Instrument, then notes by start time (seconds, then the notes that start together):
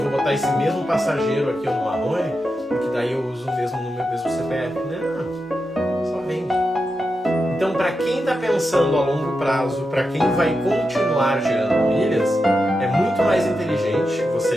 grand piano
Already playing: B4
0.06 G#4
0.19 E4 G#5
0.31 G#3
0.43 C#3 F#5
0.56 G#3
0.68 C#4
0.81 E4
0.93 G#3 E5
1.05 C#4
1.18 A3 A4
1.30 E4
1.42 C#4
1.55 A4
1.67 E4 F#5
1.80 C#4
1.93 A3 E5
2.06 E4
2.19 C#4 D#5
2.32 A4
2.45 E4 C#5
2.58 C#4
2.71 B3 D#4 F#4 B4
3.48 F#5
3.74 G#5
4.00 F#5
4.25 E2 E3 E4 G#4 E5
4.51 E3
4.76 E3 C#5
5.01 E3 B4
5.25 E3
5.51 E3 C#5
5.76 F#2 F#3 B3 F#4 D#5
6.01 F#3
6.26 F#3
6.50 F#3 F#5
6.75 F#3 G#5
7.00 F#3 F#5
7.25 E2 E3 B3 G#4 E5
7.50 E3
7.74 E3 C#5
7.99 E3 B4
8.24 E3
8.48 E3 B4
8.73 C#2 C#3 C#4 G#4 C#5
8.98 C#3
9.23 C#3
9.47 C#3
9.72 C#3
9.96 C#3
10.20 B1 B2 D4 B4 G#5
10.46 B2
10.71 B2 E5
10.95 B2 D5
11.20 B2
11.45 B2 E5
11.70 A1 A2 C4 C5 E5
11.95 A2
12.20 A2 C5
12.44 G2 D4 B4 F5
12.68 G2 G5
12.94 G2 F5
13.19 G#1 G#2 E4 B4 E5
13.44 G#2
13.69 G#2 C5
13.93 E3 E4 G#4 B4
14.19 E3 C5
14.44 E3 B4